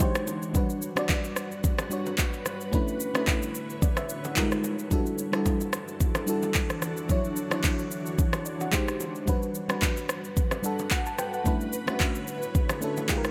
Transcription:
0.00 G#3 D#4 G4 C5, kick, high bongo, shaker
0.15 cross-stick, shaker
0.27 high bongo, low bongo, shaker
0.42 shaker
0.53 G3 D4 F#4 B4, kick, low conga, shaker
0.70 shaker
0.82 shaker
0.96 G3 D4 F#4 D5, cross-stick, low bongo, shaker
1.09 kick, clap, high bongo, low conga, shaker
1.24 shaker
1.36 cross-stick, shaker
1.51 shaker
1.64 kick, low conga, shaker
1.78 cross-stick, low bongo, shaker
1.90 G3 D4 F#4 C#5, shaker
2.06 low bongo, shaker
2.18 kick, clap, high bongo, shaker
2.33 shaker
2.46 cross-stick, high bongo, low bongo, shaker
2.61 shaker
2.71 D3 A3 C#4 D4 E4 B4 C#5, kick, low conga, shaker
2.88 shaker
3.00 shaker
3.14 A3 C#4 D4 E4 B4, cross-stick, low bongo, shaker
3.27 kick, clap, high bongo, low conga, shaker
3.42 shaker
3.55 shaker
3.70 shaker
3.82 D5, kick, low conga, shaker
3.97 E5, cross-stick, low bongo, shaker
4.09 shaker
4.24 F#5, low bongo, shaker
4.35 G3 D#4 F4 G4 A#4, kick, clap, high bongo, shaker
4.42 G#3
4.52 cross-stick, shaker
4.64 high bongo, low bongo, shaker
4.79 shaker
4.90 E3 G3 D4 E4 F#4 A4, kick, low conga, shaker
5.06 shaker
5.18 shaker
5.32 G3 D4 E4 F#4 A4, cross-stick, low bongo, shaker
5.46 kick, high bongo, low conga, shaker
5.61 high bongo, shaker
5.73 cross-stick, shaker
5.88 shaker
6.00 kick, low conga, shaker
6.15 cross-stick, low bongo, shaker
6.26 G3 D4 E4 F#4 A4, shaker
6.42 low bongo, shaker
6.54 kick, clap, high bongo, shaker
6.70 cross-stick, shaker
6.82 cross-stick, high bongo, low bongo, shaker
6.97 shaker
7.08 F#3 D4 E4 C#5, kick, low conga, shaker
7.24 shaker
7.36 shaker
7.50 F#3 D4 E4 C#5, cross-stick, low bongo, shaker
7.64 kick, clap, high bongo, low conga, shaker
7.79 shaker
7.91 shaker
8.06 shaker
8.18 kick, low conga, shaker
8.33 C#5, cross-stick, low bongo, shaker
8.46 D5, shaker
8.61 F#5, low bongo, shaker
8.71 G#3 D#4 G4 C5, kick, clap, high bongo, shaker
8.88 cross-stick, shaker
9.00 high bongo, low bongo, shaker
9.15 shaker
9.26 G3 D4 F#4 B4, kick, low conga, shaker
9.43 shaker
9.55 shaker
9.68 G3 D4 F#4 B4, cross-stick, low bongo, shaker
9.82 kick, clap, high bongo, low conga, shaker
9.97 shaker
10.09 cross-stick, shaker
10.24 shaker
10.37 kick, low conga, shaker
10.51 cross-stick, low bongo, shaker
10.62 G3 D4 F#4 A4, shaker
10.79 low bongo, shaker
10.91 F#5, kick, clap, high bongo, shaker
11.06 A5, shaker
11.18 G5, cross-stick, high bongo, low bongo, shaker
11.33 F#5, shaker
11.44 D3 A3 C#4 D4 E4 B4 C#5, kick, low conga, shaker
11.61 shaker
11.73 shaker
11.87 A3 C#4 D4 E4 F#4, cross-stick, low bongo, shaker
12.00 kick, clap, high bongo, low conga, shaker
12.15 shaker
12.27 shaker
12.42 shaker
12.55 kick, low conga, shaker
12.69 cross-stick, low bongo, shaker
12.81 A3 C#4 D4 E4 A4, shaker
12.97 low bongo, shaker
13.08 G#3 D#4 F4 G4 G#4, kick, clap, high bongo, shaker
13.18 A#4
13.24 cross-stick, shaker

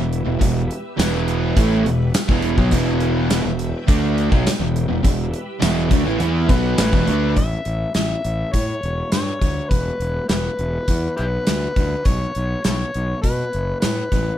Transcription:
Already playing: E2 B2 E4 G4 B4 E5
0.00 E1
0.13 closed hi-hat
0.27 E1 E2 B2
0.40 E1 E2 B2 G4 B4 E5, kick, closed hi-hat
0.71 closed hi-hat
0.98 E1 E2 B2 E3, snare, closed hi-hat, tambourine
1.28 closed hi-hat
1.57 A1 A2 E3 A3, kick, closed hi-hat
1.86 E1 E2 B2, closed hi-hat
2.14 snare, closed hi-hat, tambourine
2.29 E1 E2 B2 E3, kick
2.42 closed hi-hat
2.58 B1 B2 F#3, kick
2.71 E1 E2 B2 E3 B4 E5 G5, kick, closed hi-hat
3.00 closed hi-hat
3.30 snare, closed hi-hat, tambourine
3.45 E1 E2 B2
3.59 closed hi-hat
3.88 D2 D3 A3 D4, kick, closed hi-hat
4.18 closed hi-hat
4.32 B1 B2 F#3, kick
4.46 muted fingered electric bass stroke, muted distorted electric guitar stroke, muted overdriven electric guitar stroke, snare, closed hi-hat, tambourine
4.60 E1 E2 B2
4.76 closed hi-hat
4.89 E1 E2 B2
5.04 E1 E2 B2 G4 B4 E5, kick, closed hi-hat
5.34 closed hi-hat
5.62 E1 E2 B2 E3, snare, closed hi-hat, tambourine
5.91 D2 D3 A3, kick, closed hi-hat
6.05 A1 A2 E3
6.19 E2 E3 B3 E4, closed hi-hat
6.49 B1 B2 F#3 B3 B4, kick, closed hi-hat
6.78 A1 A2 E3, snare, closed hi-hat, tambourine
6.93 E1 E2 B2, kick
7.07 D2 D3 A3 D4, closed hi-hat
7.36 A1 E5, kick, closed hi-hat
7.65 A1, closed hi-hat
7.94 A1 E5, snare, closed hi-hat, tambourine
8.25 A1, closed hi-hat
8.52 A2 C#5, kick, closed hi-hat
8.83 E1, closed hi-hat
9.12 G2 C#5, snare, closed hi-hat, tambourine
9.42 D2, kick, closed hi-hat
9.70 E1 B4, kick, closed hi-hat
10.00 E1, closed hi-hat
10.29 E1 E4 G4 B4, snare, closed hi-hat, tambourine
10.59 E1, closed hi-hat
10.88 E2, kick, closed hi-hat
11.17 B1 E4 G4 B4, closed hi-hat
11.47 D2, snare, closed hi-hat, tambourine
11.76 D2, kick, closed hi-hat
12.05 B1 C#5, kick, closed hi-hat
12.35 B1, closed hi-hat
12.64 B1 E4 A4 C#5, snare, closed hi-hat, tambourine
12.94 B1, closed hi-hat
13.22 B2 B4, kick, closed hi-hat
13.53 F#1, closed hi-hat
13.81 A2 B4, snare, closed hi-hat, tambourine
14.12 A1, kick, closed hi-hat

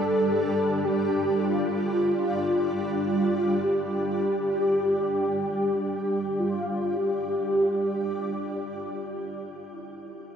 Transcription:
Already playing: G3 D4 G4 A4 D5
0.84 G4
1.40 F4
3.07 F4
3.63 G4
6.39 F4
6.96 G4
8.06 F4
9.74 E4
10.30 D4

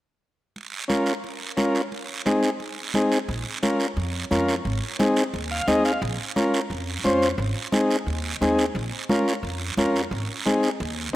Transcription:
0.56 high conga, long guiro
0.88 C#4 F4 A#4, high conga, short guiro
1.06 short guiro
1.24 high conga, long guiro
1.57 C#4 F4 A#4, high conga, short guiro
1.75 short guiro
1.92 high conga, long guiro
2.26 C4 D#4 G#4, high conga, short guiro
2.43 short guiro
2.60 high conga, long guiro
2.94 C4 D#4 G#4, high conga, short guiro
3.12 short guiro
3.28 A#1, high conga, long guiro
3.63 C#4 F4 A#4, high conga, short guiro
3.80 short guiro
3.97 F2, high conga, long guiro
4.31 F2 C#4 F4 A#4, high conga, short guiro
4.48 short guiro
4.65 G#1, high conga, long guiro
4.99 C4 D#4 G#4, high conga, short guiro
5.16 short guiro
5.33 D#2, high conga, long guiro
5.51 F5
5.67 D#2 C4 D#4 G#4 D#5, high conga, short guiro
5.85 F5, short guiro
6.02 A#1, high conga, long guiro
6.36 C#4 F4 A#4, high conga, short guiro
6.54 short guiro
6.70 F2, high conga, long guiro
7.04 F2 C#4 F4 C5, high conga, short guiro
7.22 short guiro
7.38 G#1, high conga, long guiro
7.72 C4 D#4 G#4, high conga, short guiro
7.90 short guiro
8.06 D#2, high conga, long guiro
8.41 D#2 C4 D#4 G#4, high conga, short guiro
8.59 short guiro
8.75 A#1, high conga, long guiro
9.09 C#4 F4 A#4, high conga, short guiro
9.28 short guiro
9.43 F2, high conga, long guiro
9.77 F2 C#4 F4 A#4, high conga, short guiro
9.96 short guiro
10.11 G#1, high conga, long guiro
10.46 C4 D#4 G#4, high conga, short guiro
10.63 short guiro
10.80 D#2, high conga, long guiro

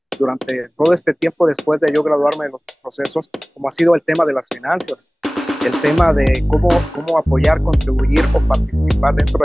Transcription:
0.12 kick, closed hi-hat
0.41 kick
0.49 closed hi-hat
0.85 closed hi-hat
1.22 closed hi-hat
1.59 kick, closed hi-hat
1.88 kick
1.95 closed hi-hat
2.32 closed hi-hat
2.69 closed hi-hat
3.05 kick, closed hi-hat
3.34 kick
3.42 closed hi-hat
3.79 closed hi-hat
4.15 closed hi-hat
4.51 kick, closed hi-hat
4.80 kick
4.88 closed hi-hat
5.25 snare, closed hi-hat
5.37 snare
5.49 snare
5.61 snare, closed hi-hat
5.74 snare
5.86 snare
5.98 G#1, kick, closed hi-hat
6.27 kick
6.35 closed hi-hat
6.53 cross-stick
6.71 G#1, snare, closed hi-hat
6.95 cross-stick
7.00 cross-stick
7.08 closed hi-hat
7.26 D#2
7.44 G#1, kick, closed hi-hat
7.73 kick
7.81 closed hi-hat
7.99 cross-stick
8.17 A1, snare, closed hi-hat
8.36 cross-stick
8.54 closed hi-hat
8.72 D#2
8.90 G#1, kick, closed hi-hat
9.20 kick
9.27 closed hi-hat

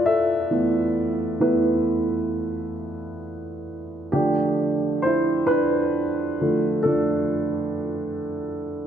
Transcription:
Already playing: B2 A3 B3 E4 F4 B4 D5
0.06 A4 E5
0.51 E3 A3 B3
1.40 E3 A3 B3 E4 B4
4.12 D3 F3 A3 D4 G4
5.02 E4 C5
5.47 D4 B4
6.41 D3 F3 A3
6.83 D3 F3 A3 A4
6.87 D4

